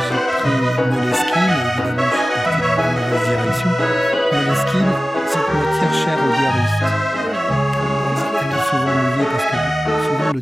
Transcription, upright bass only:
0.43 0.87 B1 loud
1.45 1.88 F#2 medium
2.46 2.88 E2 loud
3.44 3.88 B1 loud
4.46 4.90 C#2 medium
5.47 5.91 D#2 loud
6.48 6.92 G#1 medium
7.48 7.92 C#2 loud
8.50 8.94 F#2 medium
9.52 9.96 D#2 medium

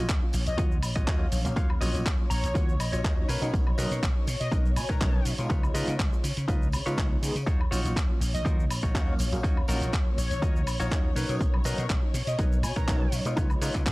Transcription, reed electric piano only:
0.22 0.34 F#3 medium
0.22 0.34 A#3 medium
0.22 0.34 C#4 medium
0.22 0.34 F4 medium
0.58 0.71 F#3 medium
0.58 0.71 A#3 medium
0.58 0.72 C#4 medium
0.58 0.72 F4 loud
1.07 1.42 F#3 medium
1.07 1.42 A#3 medium
1.07 1.42 C#4 medium
1.07 1.42 F5 medium
1.45 1.78 F#3 loud
1.45 1.78 A#3 medium
1.45 1.79 C#4 medium
1.45 1.79 F5 loud
1.81 2.01 F#3 medium
1.81 2.01 A#3 medium
1.81 2.01 C#4 medium
1.81 2.02 F4 medium
2.19 2.30 F#3 medium
2.19 2.30 A#3 medium
2.19 2.31 C#4 medium
2.19 2.31 F4 medium
2.54 2.68 F#3 medium
2.54 2.68 A#3 medium
2.54 2.68 C#4 medium
2.54 2.68 F4 loud
3.04 3.39 F#3 medium
3.04 3.39 A#3 medium
3.04 3.39 C#4 medium
3.04 3.39 D#4 medium
3.41 3.75 F#3 loud
3.41 3.75 C#4 medium
3.41 3.75 D#4 loud
3.78 3.98 F#3 medium
3.78 3.98 A#3 medium
3.78 3.98 C#4 medium
3.78 3.98 D#4 loud
4.15 4.27 F#3 medium
4.15 4.27 A#3 medium
4.15 4.27 C#4 medium
4.15 4.28 D#4 medium
4.51 4.65 F#3 medium
4.51 4.65 A#3 medium
4.51 4.65 C#4 medium
4.51 4.65 D#4 loud
5.01 5.35 F#3 medium
5.01 5.36 C#4 medium
5.01 5.36 D#4 medium
5.38 5.72 G#3 loud
5.38 5.72 B3 medium
5.38 5.72 D#4 medium
5.38 5.72 F4 loud
5.74 5.94 G#3 medium
5.74 5.95 B3 medium
5.74 5.95 D#4 medium
5.74 5.95 F4 medium
6.12 6.24 G#3 medium
6.12 6.24 B3 medium
6.12 6.24 D#4 medium
6.12 6.24 F4 medium
6.48 6.62 G#3 medium
6.48 6.62 B3 medium
6.48 6.62 D#4 medium
6.48 6.62 F4 loud
6.86 7.19 G#3 medium
6.86 7.19 B3 medium
6.86 7.20 D#4 medium
6.86 7.20 F4 medium
7.22 7.35 G#3 medium
7.22 7.36 B3 medium
7.22 7.36 D#4 medium
7.22 7.36 G#4 medium
7.71 7.91 F#3 medium
7.71 7.92 A#3 medium
7.71 7.92 C#4 medium
7.71 7.92 F4 medium
8.09 8.21 F#3 medium
8.09 8.21 A#3 medium
8.09 8.21 C#4 medium
8.09 8.21 F4 medium
8.45 8.58 F#3 medium
8.45 8.59 A#3 medium
8.45 8.59 C#4 medium
8.45 8.59 F4 loud
8.95 9.29 F#3 medium
8.95 9.29 A#3 medium
8.95 9.29 C#4 medium
8.95 9.29 F5 loud
9.32 9.66 F#3 loud
9.32 9.66 A#3 medium
9.32 9.66 C#4 medium
9.32 9.66 F5 loud
9.68 9.88 F#3 medium
9.68 9.88 A#3 medium
9.68 9.89 C#4 medium
9.68 9.89 F4 medium
10.06 10.17 F#3 medium
10.06 10.17 A#3 medium
10.06 10.18 C#4 medium
10.06 10.18 F4 medium
10.42 10.55 F#3 medium
10.42 10.55 A#3 medium
10.42 10.55 C#4 medium
10.42 10.55 F4 loud
10.91 11.26 F#3 medium
10.91 11.26 A#3 medium
10.91 11.26 C#4 medium
10.91 11.26 D#4 loud
11.29 11.62 F#3 loud
11.29 11.62 C#4 medium
11.29 11.63 D#4 loud
11.65 11.85 F#3 medium
11.65 11.85 A#3 medium
11.65 11.85 C#4 medium
11.65 11.85 D#4 medium
12.02 12.14 F#3 medium
12.02 12.14 A#3 medium
12.02 12.14 C#4 medium
12.02 12.14 D#4 medium
12.38 12.52 F#3 medium
12.38 12.52 A#3 medium
12.38 12.52 C#4 medium
12.38 12.52 D#4 loud
12.88 13.22 F#3 medium
12.88 13.23 C#4 medium
12.88 13.23 D#4 loud
13.26 13.59 G#3 loud
13.26 13.59 B3 medium
13.26 13.59 D#4 medium
13.26 13.59 F4 loud
13.62 13.82 G#3 medium
13.62 13.82 B3 medium
13.62 13.82 D#4 medium
13.62 13.82 F4 medium

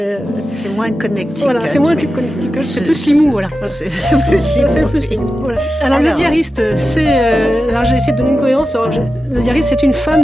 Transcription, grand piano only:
0.16 1.71 G2 soft
0.16 0.81 D3 soft
0.21 1.74 F3 soft
0.21 0.85 A3 soft
0.25 1.73 A#3 soft
0.25 1.76 C4 soft
0.83 1.73 D3 soft
0.83 1.72 E3 soft
0.83 1.74 G3 soft
0.83 1.75 A3 soft
1.17 1.43 D4 soft
1.36 1.65 E4 soft
1.55 1.81 F4 soft
1.73 3.26 F#2 soft
1.73 3.26 E3 soft
1.73 3.26 G#3 soft
1.73 2.35 A#3 soft
1.73 3.27 D#4 soft
2.36 3.25 F#3 soft
2.36 3.26 A#3 soft
2.36 3.26 C4 soft
2.36 3.27 E4 soft
3.52 4.04 C5 medium
4.03 4.28 F5 medium
4.27 4.39 E3 soft
4.27 4.39 G3 soft
4.27 4.40 A3 soft
4.27 4.40 F4 medium
4.27 4.40 E5 medium
4.43 4.68 D5 medium
4.67 4.78 C3 soft
4.67 4.78 G#3 soft
4.67 4.78 A#3 soft
4.67 4.79 F4 medium
4.67 4.80 C5 medium
4.82 5.39 A#4 medium
5.17 5.39 C3 medium
5.17 5.40 G#3 soft
5.17 5.40 A#3 soft
5.17 5.40 F#4 medium
5.56 6.15 D#5 medium
6.18 6.30 C#3 medium
6.18 6.30 F3 medium
6.18 6.30 C4 medium
6.18 6.30 F4 medium
6.57 7.04 C5 medium
6.70 6.92 C#3 soft
6.70 6.92 F3 soft
6.70 6.93 C4 soft
6.70 6.93 D#4 soft
7.06 7.32 F5 medium
7.31 7.44 C#3 medium
7.31 7.44 F3 medium
7.31 7.44 C4 medium
7.31 7.45 D#4 medium
7.31 7.45 D#5 medium
7.44 7.68 C#5 medium
7.68 7.83 C5 medium
7.80 8.05 F5 medium
8.07 8.22 D#5 medium
8.20 8.44 C3 soft
8.20 8.44 G3 soft
8.20 8.44 A#3 soft
8.20 8.44 D#4 medium
8.20 8.44 D5 medium
8.46 8.51 C5 medium
8.58 9.18 D#5 medium
8.85 8.97 D#3 medium
8.85 8.97 G3 soft
8.85 8.97 A3 medium
8.85 8.97 F4 medium
9.36 9.58 D3 soft
9.36 9.59 G3 soft
9.36 9.59 A#3 soft
9.36 9.59 F4 medium
9.61 10.14 D5 medium
10.12 10.22 F5 medium

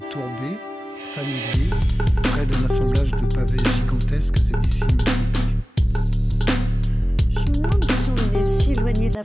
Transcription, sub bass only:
1.54 2.06 D1 loud
2.07 2.77 D1 loud
2.77 2.94 D1 medium
2.95 3.47 D1 loud
3.48 4.18 D1 loud
4.18 4.35 F1 medium
4.36 4.88 D1 loud
4.89 5.59 D1 loud
5.77 6.30 D1 loud
6.31 7.00 D1 loud
7.01 7.18 F1 medium
7.19 7.71 D1 loud
7.72 8.41 D1 loud
8.42 8.59 D1 medium
8.60 9.12 D1 loud

